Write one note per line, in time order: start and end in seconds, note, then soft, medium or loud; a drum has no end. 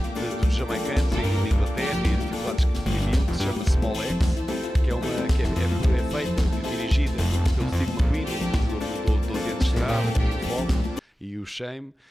0.00 0.12 A#3 medium
0.00 3.63 A#3 medium
0.00 0.13 D4 medium
0.00 0.13 F4 medium
0.00 0.08 F4 loud
0.00 0.13 A4 medium
0.00 3.63 G5 medium
0.00 3.63 D6 medium
0.00 closed hi-hat medium
0.05 cabasa soft
0.15 0.67 A#3 medium
0.15 0.25 D4 medium
0.15 0.67 D4 medium
0.15 0.67 F4 medium
0.15 0.67 A4 medium
0.15 open hi-hat loud
0.15 muted conga soft
0.15 cabasa medium
0.30 0.39 G4 medium
0.30 closed hi-hat medium
0.30 cabasa soft
0.42 0.53 F3 medium
0.42 kick loud
0.42 closed hi-hat loud
0.42 muted conga medium
0.42 cabasa soft
0.58 0.66 A#3 medium
0.58 closed hi-hat medium
0.58 cabasa soft
0.68 0.76 F3 medium
0.68 1.47 A#3 medium
0.68 1.48 D4 medium
0.68 1.48 F4 medium
0.68 1.49 A4 loud
0.68 open hi-hat loud
0.68 high conga medium
0.68 cabasa medium
0.84 0.90 D4 medium
0.84 closed hi-hat medium
0.84 muted conga medium
0.84 cabasa soft
0.97 1.11 F3 loud
0.97 kick loud
0.97 snare loud
0.97 closed hi-hat loud
0.97 cabasa medium
1.11 1.21 G1 medium
1.11 1.17 F4 loud
1.11 1.36 A#4 loud
1.11 snare soft
1.11 closed hi-hat medium
1.11 muted conga medium
1.11 cabasa soft
1.24 1.45 G2 medium
1.24 1.34 D4 medium
1.24 open hi-hat medium
1.24 cabasa medium
1.39 1.47 G4 medium
1.39 high conga medium
1.39 cabasa soft
1.50 1.62 G1 loud
1.50 1.61 F3 medium
1.50 2.29 A#3 medium
1.50 2.29 D4 medium
1.50 2.29 F4 medium
1.50 2.29 A4 medium
1.50 kick loud
1.50 closed hi-hat loud
1.50 muted conga soft
1.50 cabasa medium
1.66 1.74 A#3 medium
1.66 closed hi-hat medium
1.66 cabasa soft
1.77 1.84 F3 medium
1.77 2.20 G4 loud
1.77 open hi-hat loud
1.77 muted conga medium
1.77 cabasa medium
1.93 2.03 G1 soft
1.93 1.98 D4 medium
1.93 closed hi-hat medium
1.93 low conga medium
1.93 cabasa soft
2.05 2.16 G1 medium
2.05 2.19 F3 loud
2.05 kick loud
2.05 snare loud
2.05 closed hi-hat loud
2.05 high conga loud
2.05 cabasa soft
2.20 2.25 F4 loud
2.20 closed hi-hat medium
2.20 muted conga soft
2.20 cabasa soft
2.31 3.64 A#3 medium
2.31 3.64 D4 medium
2.31 2.42 D4 medium
2.31 3.64 F4 medium
2.31 3.65 A4 medium
2.31 open hi-hat loud
2.31 cabasa medium
2.47 2.55 G4 medium
2.47 closed hi-hat medium
2.47 muted conga medium
2.47 cabasa soft
2.58 2.69 F3 medium
2.58 kick loud
2.58 closed hi-hat loud
2.58 cabasa soft
2.74 2.84 G1 soft
2.74 2.82 A#3 medium
2.74 snare soft
2.74 closed hi-hat medium
2.74 cabasa soft
2.86 3.22 G1 loud
2.86 2.92 F3 medium
2.86 open hi-hat loud
2.86 muted conga medium
2.86 high conga medium
2.86 cabasa medium
3.01 3.06 D4 medium
3.01 closed hi-hat medium
3.01 cabasa soft
3.12 3.27 F3 loud
3.12 kick loud
3.12 snare loud
3.12 closed hi-hat loud
3.12 muted conga medium
3.12 cabasa medium
3.28 3.37 F1 loud
3.28 3.32 F4 loud
3.28 closed hi-hat medium
3.28 cabasa soft
3.40 3.51 G2 loud
3.40 3.50 D4 medium
3.40 open hi-hat loud
3.40 cabasa medium
3.55 3.63 G4 medium
3.55 muted conga medium
3.55 high conga medium
3.55 cabasa soft
3.66 3.78 F1 loud
3.66 3.77 E3 medium
3.66 4.45 C4 medium
3.66 4.45 E4 medium
3.66 4.46 G4 medium
3.66 4.46 A4 medium
3.66 7.96 C5 medium
3.66 10.99 A5 medium
3.66 7.96 E6 medium
3.66 kick loud
3.66 closed hi-hat loud
3.66 cabasa medium
3.82 3.90 A3 medium
3.82 closed hi-hat medium
3.82 muted conga medium
3.82 cabasa soft
3.94 4.00 E3 medium
3.94 open hi-hat loud
3.94 cabasa loud
4.09 4.19 F1 soft
4.09 4.14 C4 medium
4.09 closed hi-hat medium
4.09 low conga medium
4.09 cabasa soft
4.21 4.32 F1 medium
4.21 4.36 E3 loud
4.21 kick loud
4.21 snare loud
4.21 closed hi-hat loud
4.21 muted conga medium
4.21 high conga loud
4.21 cabasa soft
4.36 4.41 E4 loud
4.36 closed hi-hat medium
4.36 cabasa soft
4.48 4.99 C4 medium
4.48 4.58 C4 medium
4.48 4.99 E4 medium
4.48 4.99 G4 medium
4.48 5.00 A4 medium
4.48 open hi-hat loud
4.48 muted conga medium
4.48 cabasa medium
4.64 4.71 F4 medium
4.64 closed hi-hat medium
4.64 cabasa soft
4.75 4.85 E3 medium
4.75 kick loud
4.75 closed hi-hat loud
4.75 cabasa soft
4.91 4.98 A3 medium
4.91 closed hi-hat medium
4.91 muted conga medium
4.91 cabasa soft
5.01 5.08 E3 medium
5.01 5.80 C4 medium
5.01 5.80 E4 medium
5.01 5.81 G4 medium
5.01 5.81 A4 loud
5.01 open hi-hat loud
5.01 high conga medium
5.01 cabasa medium
5.17 5.22 C4 medium
5.17 closed hi-hat medium
5.17 muted conga medium
5.17 cabasa soft
5.29 5.44 E3 loud
5.29 kick loud
5.29 snare loud
5.29 closed hi-hat medium
5.29 cabasa medium
5.44 5.53 F1 medium
5.44 5.49 E4 loud
5.44 snare soft
5.44 closed hi-hat medium
5.44 cabasa soft
5.56 5.77 F2 medium
5.56 5.66 C4 medium
5.56 open hi-hat loud
5.56 muted conga medium
5.56 cabasa medium
5.72 5.79 F4 medium
5.72 high conga loud
5.72 cabasa soft
5.83 5.95 F1 loud
5.83 5.93 E3 medium
5.83 6.61 C4 medium
5.83 6.62 E4 medium
5.83 6.62 G4 medium
5.83 6.62 A4 loud
5.83 kick loud
5.83 closed hi-hat medium
5.83 muted conga medium
5.83 cabasa soft
5.98 6.06 A3 medium
5.98 closed hi-hat medium
5.98 cabasa soft
6.10 6.16 E3 medium
6.10 open hi-hat loud
6.10 cabasa medium
6.25 6.35 F1 soft
6.25 6.30 C4 medium
6.25 closed hi-hat medium
6.25 muted conga soft
6.25 low conga medium
6.25 cabasa soft
6.37 6.49 F1 medium
6.37 6.52 E3 loud
6.37 kick loud
6.37 snare loud
6.37 closed hi-hat loud
6.37 high conga medium
6.37 cabasa soft
6.52 6.57 E4 loud
6.52 closed hi-hat medium
6.52 muted conga medium
6.52 cabasa soft
6.63 7.96 C4 medium
6.63 6.74 C4 medium
6.63 7.96 E4 medium
6.63 7.97 G4 medium
6.63 7.97 A4 medium
6.63 open hi-hat loud
6.63 cabasa medium
6.79 6.87 F4 medium
6.79 closed hi-hat medium
6.79 cabasa soft
6.91 7.01 E3 medium
6.91 kick loud
6.91 closed hi-hat medium
6.91 muted conga medium
6.91 cabasa medium
7.06 7.16 F1 soft
7.06 7.14 A3 medium
7.06 snare soft
7.06 closed hi-hat medium
7.06 cabasa soft
7.18 7.54 F1 loud
7.18 7.28 F3 medium
7.18 open hi-hat loud
7.18 muted conga medium
7.18 high conga medium
7.18 cabasa medium
7.33 7.38 C4 medium
7.33 closed hi-hat medium
7.33 cabasa soft
7.45 7.52 F4 loud
7.45 kick loud
7.45 snare loud
7.45 closed hi-hat medium
7.45 cabasa medium
7.60 7.69 C2 loud
7.60 7.72 C4 loud
7.60 closed hi-hat medium
7.60 muted conga medium
7.60 cabasa soft
7.72 7.84 F2 loud
7.72 7.82 E3 medium
7.72 open hi-hat loud
7.72 cabasa medium
7.88 7.95 C4 medium
7.88 muted conga medium
7.88 high conga medium
7.88 cabasa soft
7.99 8.11 A#1 loud
7.99 8.09 F3 medium
7.99 10.99 A#3 medium
7.99 8.77 C4 medium
7.99 8.78 D4 medium
7.99 8.78 F4 medium
7.99 8.78 A4 medium
7.99 10.99 D6 medium
7.99 kick loud
7.99 closed hi-hat loud
7.99 cabasa medium
8.14 8.22 A#3 medium
8.14 closed hi-hat medium
8.14 muted conga soft
8.14 cabasa soft
8.26 8.32 F3 medium
8.26 8.51 G4 medium
8.26 open hi-hat loud
8.26 cabasa loud
8.41 8.51 A#1 soft
8.41 8.46 D4 medium
8.41 closed hi-hat medium
8.41 muted conga medium
8.41 low conga medium
8.41 cabasa soft
8.53 8.65 A#1 medium
8.53 8.68 F3 loud
8.53 kick loud
8.53 snare loud
8.53 closed hi-hat medium
8.53 high conga loud
8.53 cabasa soft
8.69 8.73 F4 loud
8.69 closed hi-hat medium
8.69 cabasa soft
8.80 9.32 C4 medium
8.80 9.32 D4 medium
8.80 8.90 D4 medium
8.80 9.32 F4 medium
8.80 9.32 A4 medium
8.80 open hi-hat medium
8.80 muted conga soft
8.80 cabasa medium
8.95 9.03 A4 medium
8.95 closed hi-hat medium
8.95 cabasa soft
9.07 9.17 F3 medium
9.07 kick loud
9.07 closed hi-hat medium
9.07 muted conga medium
9.07 cabasa medium
9.22 9.30 A#3 medium
9.22 closed hi-hat medium
9.22 cabasa soft
9.34 9.41 F3 medium
9.34 10.12 C4 medium
9.34 10.13 D4 medium
9.34 10.13 F4 medium
9.34 10.13 A4 loud
9.34 open hi-hat loud
9.34 high conga medium
9.34 cabasa loud
9.49 9.54 D4 medium
9.49 closed hi-hat medium
9.49 muted conga soft
9.49 cabasa soft
9.61 9.76 F3 loud
9.61 kick loud
9.61 snare loud
9.61 closed hi-hat loud
9.61 cabasa medium
9.76 9.86 A#1 medium
9.76 9.81 F4 loud
9.76 snare soft
9.76 closed hi-hat medium
9.76 muted conga medium
9.76 cabasa soft
9.88 10.10 A#2 medium
9.88 9.98 D4 medium
9.88 10.13 G4 medium
9.88 open hi-hat loud
9.88 cabasa loud
10.03 10.12 A4 medium
10.03 high conga medium
10.03 cabasa soft
10.15 10.27 A#1 loud
10.15 10.26 F3 medium
10.15 10.93 C4 medium
10.15 10.94 D4 medium
10.15 10.94 F4 medium
10.15 10.40 G4 medium
10.15 10.95 A4 loud
10.15 kick loud
10.15 closed hi-hat loud
10.15 muted conga medium
10.15 cabasa medium
10.31 10.39 A#3 medium
10.31 closed hi-hat medium
10.31 cabasa soft
10.42 10.49 F3 medium
10.42 open hi-hat loud
10.42 muted conga medium
10.42 cabasa loud
10.58 10.68 A#1 soft
10.58 10.63 D4 medium
10.58 closed hi-hat medium
10.58 low conga medium
10.58 cabasa soft
10.69 10.81 A#1 medium
10.69 10.84 F3 loud
10.69 kick loud
10.69 snare loud
10.69 closed hi-hat medium
10.69 high conga loud
10.69 cabasa medium
10.84 10.90 F4 loud
10.84 closed hi-hat medium
10.84 muted conga medium
10.84 cabasa soft
10.96 10.99 C4 medium